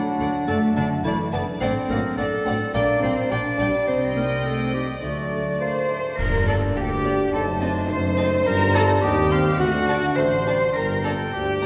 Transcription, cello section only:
0.00 0.47 D3 medium
0.47 0.76 A3 medium
0.76 1.04 D3 medium
1.05 1.33 E3 medium
1.61 1.69 C4 medium
1.90 2.18 A#3 medium
2.17 2.74 A3 medium
2.74 3.02 D4 medium
3.02 3.30 C4 medium
3.31 3.86 D4 medium
3.87 4.16 C4 medium
4.16 4.24 A#3 medium
4.45 4.73 A3 medium
4.74 5.03 G3 medium
5.02 5.60 F#3 medium
5.61 6.15 C5 medium
6.18 6.47 A#4 medium
6.47 6.55 A4 medium
6.76 6.79 G4 medium
6.82 6.90 A4 medium
6.89 7.33 G4 medium
7.33 7.41 A4 medium
7.61 7.89 D4 medium
7.89 8.46 C5 medium
8.46 8.74 A#4 loud
8.74 8.82 A4 loud
9.03 9.59 G4 loud
9.60 10.18 F#4 loud
10.17 10.75 C5 medium
10.75 11.04 A#4 medium
11.04 11.12 A4 medium
11.32 11.66 G4 medium

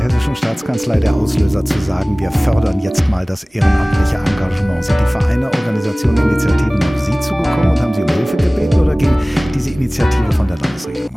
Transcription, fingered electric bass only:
0.94 1.03 B1 medium
1.07 2.30 C2 loud
2.35 2.59 B1 loud
3.62 4.85 E1 loud
4.91 5.14 B1 loud
6.04 6.14 B1 medium
6.18 7.41 C2 loud
7.45 7.69 B1 loud
8.61 8.70 D#2 medium
8.72 9.96 E1 loud
10.01 10.25 B1 loud

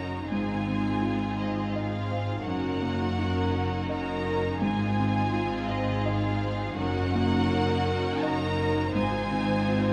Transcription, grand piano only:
0.00 0.26 F#2 soft
0.00 0.32 C#4 soft
0.00 0.32 A#4 soft
0.00 0.31 C#5 soft
0.00 0.15 D#5 soft
0.32 2.44 G#2 soft
0.67 1.24 C4 soft
1.02 1.60 F4 soft
1.39 1.96 C5 soft
1.76 2.33 D#5 soft
2.11 2.47 C5 soft
2.46 4.59 F#2 soft
2.82 3.40 A#3 soft
3.19 3.76 F#4 soft
3.55 4.12 A#4 soft
3.90 4.48 D#5 soft
4.25 4.62 A#4 soft
4.61 6.73 G#2 medium
4.98 5.56 C4 soft
5.33 5.91 F4 soft
5.69 6.27 C5 soft
6.06 6.63 D#5 soft
6.41 6.78 C5 soft
6.77 8.90 F#2 soft
7.14 7.72 A#3 soft
7.50 8.08 F#4 soft
7.86 8.44 A#4 soft
8.23 8.81 D#5 soft
8.59 8.95 A#4 soft
8.95 9.93 G#2 medium
9.31 9.89 C4 soft
9.69 9.93 F4 soft

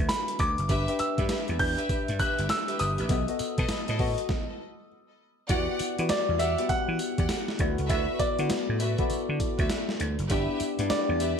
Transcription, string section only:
0.69 0.90 G4 loud
0.69 0.90 B4 medium
0.69 0.91 E5 loud
1.18 1.28 G4 medium
1.18 1.28 B4 medium
1.18 1.28 E5 medium
1.29 1.50 G4 medium
1.29 1.50 B4 medium
1.29 1.51 E5 medium
1.78 1.93 G4 medium
1.78 1.93 B4 medium
1.78 1.93 E5 medium
2.19 2.40 G4 medium
2.19 2.40 B4 medium
2.19 2.41 E5 loud
2.68 2.83 G4 medium
2.68 2.83 B4 medium
2.68 2.83 E5 medium
2.98 3.13 G4 medium
2.98 3.13 B4 medium
2.98 3.13 E5 medium
3.58 3.73 A4 medium
3.58 3.73 B4 medium
3.58 3.73 D#5 medium
3.88 4.03 A4 medium
3.88 4.03 B4 medium
3.88 4.03 D#5 medium
5.49 5.78 G4 loud
5.49 5.78 D5 medium
5.49 5.78 F#5 loud
6.39 6.60 G4 medium
6.39 6.61 D5 medium
6.39 6.61 F#5 medium
7.18 7.33 G4 medium
7.18 7.33 D5 medium
7.18 7.33 F#5 medium
7.89 8.18 F#4 loud
7.89 8.18 B4 loud
7.89 8.18 E5 loud
8.79 9.00 F#4 medium
8.79 9.01 B4 medium
8.79 9.01 E5 medium
9.58 9.73 F#4 medium
9.58 9.73 B4 medium
9.58 9.73 E5 medium
10.29 10.58 G4 loud
10.29 10.58 B4 medium
10.29 10.58 E5 loud
11.20 11.40 G4 medium
11.20 11.40 B4 medium
11.20 11.40 E5 medium

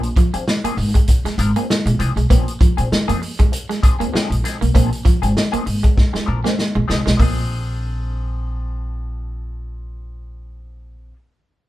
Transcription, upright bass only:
0.34 muted upright bass stroke soft
0.64 muted upright bass stroke soft
0.77 0.90 G#1 medium
1.24 muted upright bass stroke soft
1.38 1.51 G#1 loud
1.86 1.96 A#1 loud
1.99 2.12 C2 medium
2.16 2.27 B1 medium
2.30 2.43 A#1 medium
2.61 muted upright bass stroke soft
2.78 2.88 A#2 medium
2.92 muted upright bass stroke soft
3.09 3.19 F2 medium
3.40 3.50 C#2 medium
3.83 muted upright bass stroke soft
4.00 4.10 D2 medium
4.13 muted upright bass stroke soft
4.30 4.41 A#1 loud
4.62 4.72 B1 medium
4.75 4.88 A#1 loud
5.22 5.33 G#1 medium
5.53 muted upright bass stroke soft
5.67 5.80 G#1 medium
6.14 muted upright bass stroke soft
6.28 6.41 A#1 medium
6.76 6.86 A#1 loud
6.89 7.02 C2 medium
7.07 7.17 B1 medium
7.19 11.10 A#1 medium

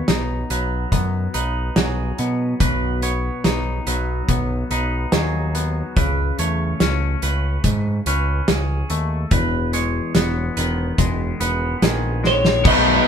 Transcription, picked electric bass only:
0.09 0.43 B1 medium
0.50 0.85 B1 medium
0.92 1.26 F#2 medium
1.35 1.69 B1 medium
1.77 2.11 B1 medium
2.19 2.53 B2 medium
2.60 3.29 B1 medium
3.45 3.79 B1 medium
3.87 4.21 B1 medium
4.28 4.63 B1 medium
4.71 5.05 B1 medium
5.13 5.81 D#2 medium
5.97 6.31 C#2 medium
6.39 6.73 E2 medium
6.81 7.15 C#2 medium
7.23 7.57 C#2 medium
7.64 7.98 G#2 medium
8.06 8.40 C#2 medium
8.48 8.82 C#2 medium
8.90 9.24 D#2 medium
9.31 9.99 E1 medium
10.15 10.49 E1 medium
10.57 10.91 E1 medium
10.98 11.32 E1 medium
11.41 11.74 E1 medium
11.82 12.65 A#1 medium
12.65 12.99 B1 loud

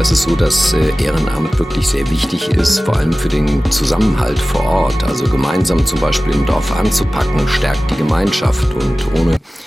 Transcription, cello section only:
0.00 2.90 C#3 medium
0.00 2.90 F#3 medium
0.00 2.90 A3 medium
0.00 2.92 F#4 medium
2.94 9.37 C#3 medium
2.94 9.37 F#3 medium
2.94 9.37 A3 medium
2.94 8.61 F#4 medium
8.63 9.37 G#4 medium

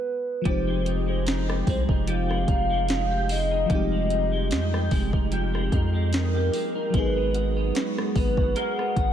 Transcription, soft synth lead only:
0.00 0.42 B4 loud
0.47 1.23 C5 loud
1.69 1.83 C5 medium
2.09 3.33 F5 loud
3.32 5.33 D#5 loud
6.15 6.98 A#4 loud
6.96 7.76 B4 loud
8.18 8.55 B4 loud
8.59 9.12 F#5 loud

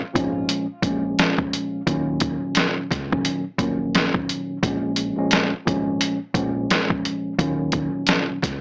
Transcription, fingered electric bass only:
0.02 muted fingered electric bass stroke soft
0.16 0.45 G#1 medium
0.83 1.13 A#1 medium
1.87 2.36 D#2 loud
2.77 muted fingered electric bass stroke soft
2.91 3.21 C#2 medium
3.59 4.08 A#1 medium
4.63 5.12 A#1 loud
5.54 muted fingered electric bass stroke soft
5.67 5.97 G#1 medium
6.34 6.65 A#1 medium
7.39 7.88 D#2 loud
8.29 muted fingered electric bass stroke soft
8.43 8.61 C#2 medium

